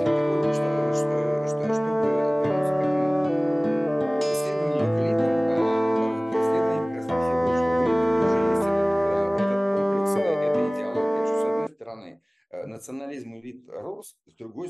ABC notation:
X:1
M:3/4
L:1/16
Q:1/4=77
K:Dmix
V:1 name="Steel-string acoustic guitar"
[D,E]2 [A,DE]6 A,2 D2 | D,2 D2 F2 A,2 C D3 | A,,2 C2 E2 A,2 C4 | E,,2 B,2 E2 G,2 B,4 |
G,2 D2 A2 B,2 D4 |]
V:2 name="Bassoon" clef=bass
D,8 A,4 | F,4 E,3 D, D,4 | E,4 A,3 z A,3 z | B,4 A,4 G,4 |
G,4 D,3 z A,4 |]